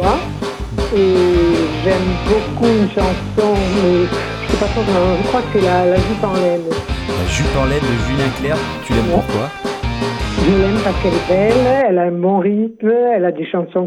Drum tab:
CC |--------|--------|---x----|x-------|
HH |o-o-o-o-|o-o-o-o-|o-o---o-|--o-o-o-|
SD |o-o-o-o-|o-o-o-o-|o-o-o-o-|o-o-o-o-|
BD |o--oo--o|---oo---|o--o----|oo-o----|

CC |-------x|--------|-------x|--------|
HH |o-o-o-o-|--o-o-o-|o-o-o-o-|--o-o-o-|
SD |o-o-o-o-|o-o-o-o-|o-o-o-o-|o-o-o-o-|
BD |o----o-o|oo-o----|o----o-o|oo-o----|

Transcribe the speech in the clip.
fois. Et j'aime beaucoup une chanson, mais je sais pas trop comment. Je crois que c'est la, la jupe en laine. la jupe en laine de Julien Clerc, tu l'aimes Ouais. pourquoi? Je l'aime parce qu'elle est belle, elle a un bon rythme, elle a des chansons